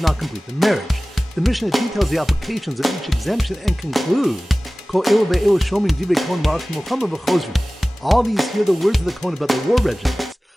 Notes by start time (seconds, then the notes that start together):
0.07 kick, hi-hat pedal, ride
0.21 snare, ride
0.35 ride
0.49 ride
0.62 snare, clap, ride
0.76 ride
0.90 kick, open hi-hat, ride
1.03 ride
1.17 kick, hi-hat pedal, ride
1.31 ride
1.46 kick, ride
1.60 ride
1.73 snare, clap, ride
1.87 ride
2.01 kick, open hi-hat, ride
2.15 ride
2.29 kick, hi-hat pedal, ride
2.42 snare, ride
2.57 ride
2.71 ride
2.84 snare, clap, ride
2.98 ride
3.12 kick, open hi-hat, ride
3.26 ride
3.40 kick, hi-hat pedal, ride
3.54 ride
3.68 kick, ride
3.82 ride
3.94 snare, clap, ride
4.10 ride
4.24 open hi-hat, ride
4.38 ride
4.51 kick, hi-hat pedal, ride
4.65 snare, ride
4.79 ride
4.93 ride
5.05 snare, clap, ride
5.20 ride
5.34 kick, open hi-hat, ride
5.48 ride
5.61 kick, hi-hat pedal, ride
5.75 ride
5.89 kick, ride
6.03 ride
6.16 snare, clap, ride
6.31 snare, ride
6.44 kick, crash
6.59 snare, ride
6.73 hi-hat pedal, ride
6.86 snare, ride
7.00 ride
7.15 ride
7.27 snare, clap, ride
7.41 ride
7.55 kick, open hi-hat, ride
7.69 ride
7.83 kick, hi-hat pedal, ride
7.97 ride
8.11 kick, ride
8.25 ride
8.38 snare, clap, ride
8.52 snare, ride
8.67 open hi-hat, ride
8.81 snare, ride
8.94 kick, hi-hat pedal, ride
9.08 snare, ride
9.22 ride
9.36 ride
9.49 snare, clap, ride
9.63 ride
9.77 kick, open hi-hat, ride
9.91 ride
10.05 kick, snare
10.19 snare